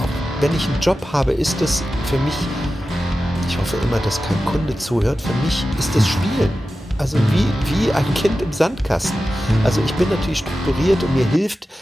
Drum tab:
HH |o---o---o---o---|o---o---o---o---|o---o---o---o---|o---o---o---o---|
SD |----o-------o---|----o-------o---|----o-------o---|----o-------o---|
BD |o-----o---o---o-|o-----o---o---o-|o-----o---o---o-|o-----o---o---o-|

HH |o---o---o---o---|o---o---o---o---|
SD |----o-------o---|----o-------o-oo|
BD |o-----o---o---o-|o-----o---o-----|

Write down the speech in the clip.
auch wenn ich einen Job habe, ist das für mich, ich hoffe immer, dass kein Kunde zuhört, für mich ist das Spielen. Also mhm. wie, wie ein Kind im Sandkasten. Mhm. Also ich bin natürlich strukturiert und mir hilft,